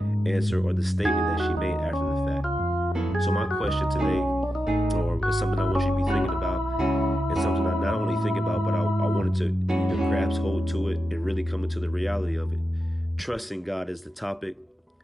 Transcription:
Already playing: D#3 C#4
0.00 G#2
0.52 F#2
1.03 E2 E3 G#3 D#4 F#4 G#4
1.40 F#4
1.56 D#2 D#4
1.93 C#4
2.07 C#2
2.44 F4
2.59 F2
2.95 F#3 B3 E4 A4
3.11 F#2 G#4
3.46 F#2
3.51 F#4
3.63 C#2
3.68 D#4
3.99 A3 C#4 D#4 G#4
4.15 B1
4.43 D4
4.55 D#4
4.67 A1 A3 D#4 G#4
5.20 G#1 F#4
5.58 E4
5.72 F#1 C#4
6.06 E3 G#3 C#4 F#4
6.25 B1 E4
6.78 C#2 E3 G#3 C#4 F#4
7.35 E2 E3 G#3 C#4 F#4
7.94 A2
8.56 G#2
9.22 F#2
9.69 E3 G#3 C#4 F#4
9.89 E2 E3
9.94 G#3
9.98 C#4 F#4

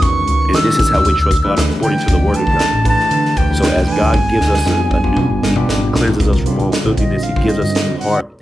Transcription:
Already playing: E2 D#3 G#3 C#4 F#4 B4
0.02 C#6, kick, closed hi-hat
0.28 C#2, closed hi-hat
0.53 D#3 G#3 C#4 F#4 G#4 E6, snare, closed hi-hat
0.79 kick, closed hi-hat
0.93 D#2 D#3 G#3 C#4 F#4 C#5, snare
1.05 D2, closed hi-hat
1.18 D2
1.31 kick, closed hi-hat
1.44 E3 A3 D4 G4 B4
1.57 D2, snare, closed hi-hat
1.71 snare
1.83 D3 G5, closed hi-hat
1.97 snare
2.08 D2 E3 A3 D4 G4 D5, kick, closed hi-hat
2.33 E3 A3 D4 G4 B4 A5, closed hi-hat
2.47 D3, kick
2.59 snare, closed hi-hat
2.73 A1
2.84 E3 A3 D4 G4 B4, kick, closed hi-hat
2.89 A5
3.00 snare
3.11 D3, closed hi-hat
3.25 snare
3.37 D2 G5, kick, closed hi-hat
3.50 E3 A3 D4 G4 B4
3.62 snare, closed hi-hat
3.75 C2, snare
3.87 E3 A3 D4 G4 B4, open hi-hat
3.92 G#5
4.02 D2
4.14 G1, kick, high tom
4.40 D2, snare
4.54 snare
4.65 F2 G3 B3 D4 F4 G#4, snare
4.91 kick
5.04 G1 G3 B3 D4 F4 G4, kick
5.17 mid tom
5.30 G1
5.43 G1, snare
5.56 G3 B3 D4 F4 G4, mid tom
5.68 G#1, snare
5.94 B1, snare
6.08 floor tom
6.20 C2 D3 G3 C4 F4 A#4, kick, closed hi-hat
6.33 kick, closed hi-hat
6.45 C3 D3 G3 C4 F4 G4, closed hi-hat
6.58 A#1, closed hi-hat
6.72 snare, closed hi-hat
6.84 A#1 D3 G3 C4 F4 C5, closed hi-hat
6.97 D#5, kick, closed hi-hat
7.23 F5, closed hi-hat
7.36 D3 G3 C4 F4 C5, kick
7.48 D#5, closed hi-hat
7.62 G2, closed hi-hat
7.75 snare, closed hi-hat
7.99 F#5, open hi-hat
8.14 closed hi-hat

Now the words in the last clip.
And this is how we trust God according to the Word of God. So as God gives us a, a, new, he, he cleanses us from all filthiness. He gives us a new heart.